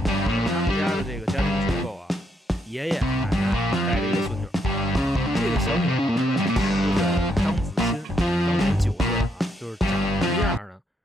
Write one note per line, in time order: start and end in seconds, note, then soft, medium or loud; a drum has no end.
0.05 0.25 G1 medium
0.05 0.27 G2 medium
0.05 0.27 G3 medium
0.05 kick medium
0.05 snare loud
0.05 open hi-hat medium
0.26 0.45 A#1 loud
0.26 0.47 A#2 medium
0.26 0.47 A#3 loud
0.26 kick loud
0.46 0.66 F2 loud
0.46 0.67 F3 medium
0.46 0.68 F4 loud
0.46 snare loud
0.46 open hi-hat medium
0.67 0.96 G2 medium
0.67 0.98 G3 medium
0.67 0.99 G4 medium
0.67 kick loud
0.87 snare loud
0.87 open hi-hat medium
0.98 1.17 G1 medium
0.98 1.15 G2 medium
1.28 muted distorted electric guitar stroke medium
1.28 muted picked electric bass stroke soft
1.28 snare loud
1.28 open hi-hat medium
1.38 1.67 G1 medium
1.38 1.68 G2 medium
1.38 1.69 G3 loud
1.38 kick loud
1.69 1.79 F1 medium
1.69 1.79 F2 medium
1.69 1.79 F3 loud
1.69 kick loud
1.69 snare loud
1.69 open hi-hat medium
2.10 snare loud
2.10 open hi-hat medium
2.50 kick loud
2.50 snare loud
2.50 open hi-hat medium
2.91 snare loud
2.91 open hi-hat medium
3.02 3.21 C2 medium
3.02 3.22 C3 medium
3.02 3.22 C4 loud
3.02 kick loud
3.23 3.31 G1 medium
3.23 3.31 G2 medium
3.32 3.51 G1 medium
3.32 3.52 G2 medium
3.32 3.53 G3 loud
3.32 kick loud
3.32 snare loud
3.32 open hi-hat medium
3.52 3.71 A#1 loud
3.52 3.73 A#2 medium
3.52 3.73 A#3 loud
3.52 kick loud
3.72 3.92 F2 medium
3.72 3.94 F3 medium
3.72 3.94 F4 medium
3.72 snare loud
3.72 open hi-hat medium
3.93 4.21 G2 loud
3.93 4.24 G3 medium
3.93 4.25 G4 loud
3.93 kick loud
4.13 snare loud
4.13 open hi-hat medium
4.24 4.43 G1 medium
4.24 4.41 G2 medium
4.54 muted picked electric bass stroke soft
4.54 muted distorted electric guitar stroke medium
4.54 snare loud
4.54 open hi-hat medium
4.65 4.93 G1 medium
4.65 4.95 G2 medium
4.65 4.95 G3 loud
4.65 kick loud
4.95 5.14 C#2 medium
4.95 5.16 C#3 medium
4.95 5.16 C#4 medium
4.95 kick loud
4.95 snare loud
4.95 open hi-hat medium
5.15 5.25 C2 loud
5.15 5.25 C3 medium
5.15 5.25 C4 loud
5.15 kick loud
5.26 5.36 D2 medium
5.26 5.34 D3 medium
5.26 5.36 D4 loud
5.34 5.55 A#1 medium
5.34 5.55 A#2 medium
5.34 5.56 A#3 loud
5.34 snare loud
5.34 open hi-hat medium
5.55 5.65 G1 loud
5.55 5.65 G2 medium
5.55 5.66 G3 medium
5.55 kick loud
5.66 5.76 A#1 loud
5.66 5.76 A#2 medium
5.66 5.76 A#3 loud
5.76 5.86 F2 loud
5.76 5.86 F3 loud
5.87 5.96 C3 medium
5.87 5.97 C4 loud
5.99 6.07 C#3 medium
5.99 6.08 C#4 medium
6.08 6.17 A#2 medium
6.08 6.18 A#3 medium
6.16 6.37 C3 medium
6.16 6.38 C4 loud
6.16 snare medium
6.36 6.47 G2 medium
6.36 6.48 G3 loud
6.36 snare medium
6.46 6.57 A#2 medium
6.46 6.58 A#3 loud
6.46 snare medium
6.56 6.95 G1 medium
6.56 6.98 G2 medium
6.56 6.98 G3 loud
6.56 kick loud
6.56 snare loud
6.56 crash loud
6.97 7.26 F2 loud
6.97 7.28 F3 medium
6.97 7.28 F4 loud
6.97 snare loud
6.97 open hi-hat medium
7.17 kick medium
7.29 7.37 G1 medium
7.29 7.37 G2 medium
7.37 7.48 G1 medium
7.37 7.48 G2 medium
7.37 7.49 G3 loud
7.37 kick loud
7.37 snare loud
7.37 open hi-hat medium
7.49 7.68 G1 medium
7.49 7.65 G2 medium
7.58 kick medium
7.78 7.89 A#1 medium
7.78 7.88 A#2 loud
7.78 7.89 A#3 loud
7.78 snare loud
7.78 open hi-hat medium
7.90 muted distorted electric guitar stroke medium
7.90 muted picked electric bass stroke soft
8.10 8.18 G1 medium
8.10 8.20 G2 medium
8.18 8.57 F2 medium
8.18 8.60 F3 medium
8.18 8.61 F4 medium
8.18 kick loud
8.18 snare loud
8.18 open hi-hat medium
8.59 8.70 G1 loud
8.59 8.69 G2 medium
8.59 8.70 G3 loud
8.59 snare loud
8.59 open hi-hat medium
8.70 8.90 G1 medium
8.70 8.86 G2 medium
8.80 kick medium
9.00 9.19 A#1 loud
9.00 9.20 A#2 loud
9.00 9.20 A#3 loud
9.00 kick loud
9.00 snare loud
9.00 open hi-hat medium
9.21 kick medium
9.41 snare loud
9.41 open hi-hat medium
9.81 10.19 G1 medium
9.81 10.22 G2 loud
9.81 10.22 G3 loud
9.81 kick loud
9.81 snare loud
9.81 open hi-hat medium
10.21 10.51 F2 loud
10.21 10.52 F3 medium
10.21 10.52 F4 loud
10.21 snare loud
10.21 open hi-hat medium
10.42 kick medium
10.53 10.57 G1 medium
10.53 10.57 G2 medium